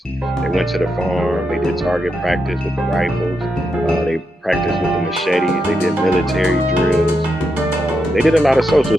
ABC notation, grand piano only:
X:1
M:4/4
L:1/8
Q:1/4=188
K:Cm
V:1 name="Grand piano"
z [G,Gc]2 [D,Dd]2 [F,FB]2 [F,FA] | [D,Dd] [F,FA]2 [D,Dd]2 [F,FG]2 [E,Ee]- | [E,Ee] [G,Gc]2 [D,Dd]2 [F,FB]2 [F,FA] | [DFA] z3 [DFG] [DFG] [DFG] z |
z [G,Gc]2 [E,Ee]2 [E,cg]2 [E,Ee] | [E,Ee]2 [A,Ac] [A,Ac]2 [E,Ee]2 [D,Dd]- | [D,Dd] [^F,^F=A]2 [D,Dd]2 [F,FA]2 [D,Dd] |]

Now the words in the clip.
Mm-hmm. They went to the farm, they did target practice with the rifles, uh, they practiced with the machetes, they did military drills. Um, they did a lot of social